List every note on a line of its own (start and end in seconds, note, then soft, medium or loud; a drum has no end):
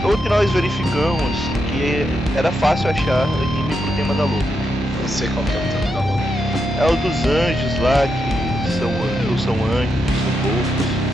0.00 0.10 F1 loud
0.00 0.11 F2 medium
0.00 0.11 C3 medium
0.00 0.12 F3 medium
0.00 0.13 G5 medium
0.11 0.46 C1 medium
0.11 0.41 C2 medium
0.11 0.41 G2 medium
0.11 0.83 C6 loud
0.11 kick medium
0.11 floor tom medium
0.30 floor tom medium
0.30 mid tom medium
0.46 1.15 C1 medium
0.46 1.18 C2 medium
0.46 1.18 G2 medium
0.46 1.19 C3 medium
0.46 floor tom medium
0.83 1.51 A#5 medium
0.83 snare medium
0.83 mid tom medium
1.01 floor tom medium
1.19 2.22 D#1 loud
1.19 2.25 D#2 medium
1.19 2.26 A#2 loud
1.19 2.26 D#3 loud
1.19 kick loud
1.19 floor tom medium
1.55 kick loud
1.55 floor tom medium
1.73 floor tom medium
2.09 floor tom medium
2.26 2.60 C1 medium
2.26 2.61 C2 medium
2.26 2.62 G2 medium
2.26 2.62 C3 loud
2.26 kick loud
2.62 2.96 C1 medium
2.62 2.91 C2 medium
2.62 2.91 G2 medium
2.62 3.00 G5 medium
2.62 floor tom medium
2.80 mid tom medium
2.98 3.65 D#1 loud
2.98 3.68 D#2 medium
2.98 3.69 A#2 loud
2.98 3.69 D#3 loud
2.98 3.66 C6 loud
2.98 kick loud
2.98 floor tom medium
3.16 floor tom medium
3.16 mid tom medium
3.34 floor tom medium
3.69 4.37 G1 medium
3.69 4.39 G2 medium
3.69 4.40 D3 medium
3.69 4.40 G3 loud
3.69 4.38 A#5 medium
3.69 snare medium
3.69 mid tom medium
3.88 floor tom medium
4.05 floor tom medium
4.05 mid tom medium
4.40 5.43 C1 medium
4.40 5.46 C2 medium
4.40 5.46 G2 loud
4.40 5.46 C3 loud
4.40 kick loud
4.40 floor tom medium
4.94 floor tom medium
5.47 5.80 F1 loud
5.47 5.82 F2 medium
5.47 5.82 C3 medium
5.47 5.82 F3 medium
5.47 5.85 D#5 loud
5.47 kick loud
5.47 floor tom medium
5.65 mid tom medium
5.82 6.16 C1 medium
5.82 6.11 C2 medium
5.82 6.11 G2 medium
5.82 6.38 G5 loud
5.82 kick medium
5.82 floor tom medium
6.00 floor tom medium
6.00 mid tom medium
6.18 6.85 C1 medium
6.18 6.88 C2 medium
6.18 6.88 G2 medium
6.18 6.88 C3 loud
6.18 floor tom medium
6.38 6.54 F5 loud
6.53 7.27 F5 loud
6.53 snare medium
6.53 mid tom medium
6.71 floor tom medium
6.88 7.91 D#1 loud
6.88 7.94 D#2 medium
6.88 7.94 A#2 medium
6.88 7.94 D#3 loud
6.88 kick loud
6.88 floor tom medium
7.24 7.97 D#5 medium
7.24 kick loud
7.24 floor tom medium
7.42 floor tom medium
7.78 floor tom medium
7.94 8.28 C1 medium
7.94 8.29 C2 medium
7.94 8.30 G2 loud
7.94 8.30 C3 loud
7.94 8.68 G5 medium
7.94 kick loud
8.29 8.64 D#1 loud
8.29 8.64 D#2 medium
8.29 8.65 A#2 loud
8.29 8.65 D#3 medium
8.29 kick loud
8.29 floor tom medium
8.49 mid tom medium
8.65 9.00 F1 loud
8.65 9.00 F2 medium
8.65 9.01 C3 medium
8.65 9.01 F3 loud
8.65 9.33 C5 medium
8.65 snare medium
9.01 10.04 C1 medium
9.01 10.06 C2 medium
9.01 10.07 G2 loud
9.01 10.07 C3 medium
9.01 high tom medium
9.38 mid tom medium
9.55 mid tom medium
9.73 floor tom loud
9.91 floor tom medium
10.08 11.10 C1 medium
10.08 11.12 C2 medium
10.08 11.12 G2 loud
10.08 11.12 C3 loud
10.08 kick loud
10.08 crash loud
10.44 ride medium
10.63 snare soft
10.78 snare loud
10.78 ride loud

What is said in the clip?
Ontem nós verificamos que era fácil achar anime pro tema da Loba. Não sei qual que é o tema da Loba. É o dos anjos lá, que são, não são anjos, são loucos.